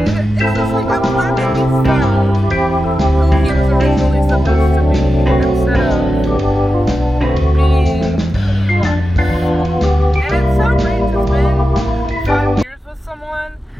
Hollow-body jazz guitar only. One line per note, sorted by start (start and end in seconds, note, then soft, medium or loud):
1.37 1.51 G3 medium
1.37 1.52 C4 medium
1.37 1.52 E4 medium
1.85 1.99 G3 medium
1.85 2.00 C4 medium
1.85 2.00 E4 medium
3.32 3.46 G3 medium
3.32 3.46 C4 medium
3.32 3.47 E4 medium
3.80 3.94 G3 medium
3.80 3.95 C4 medium
3.80 3.95 E4 medium
5.26 5.40 D3 medium
5.26 5.41 C4 medium
5.26 5.41 F#4 medium
5.26 5.41 B4 medium
5.75 6.36 D3 medium
5.75 6.37 C4 medium
5.75 6.37 F#4 medium
5.75 6.37 B4 medium
7.21 7.35 D3 medium
7.21 7.36 C4 medium
7.21 7.36 F#4 medium
7.21 7.36 B4 medium